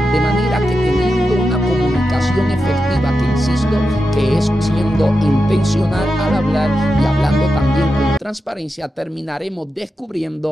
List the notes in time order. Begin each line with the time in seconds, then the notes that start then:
Already playing: B1 E3 B3 E4 G#4 B4 G#5 B5
0.28 G#3
0.62 B3 F#4
0.95 B1 B2 D#4 F#5
1.29 B3
1.62 D#4 F#4
1.95 F#1 B3
2.29 F#3
2.62 B3 C#4
2.93 C#2 C#3 E3 B3 D#5 G#5 C#6
3.28 G#3
3.47 B3
3.62 A3 D#4
3.95 G#1 G#3
4.29 E3
4.62 G#3
4.94 G#1 G#2 C#5 C#6
5.28 C#4
5.61 E4
5.94 G#1 G#2 D#4 C5 C6
6.28 G#3 C4
6.64 C#4
6.94 C#2 C#3 E3 D#4 D#5 G#5 C#6
7.28 G#3 D#4
7.61 C#2 C#4 D#4
7.94 G#3 C#4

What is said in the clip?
De manera que teniendo una comunicación efectiva, que insisto, que es siendo intencional al hablar y hablando también con transparencia, terminaremos descubriendo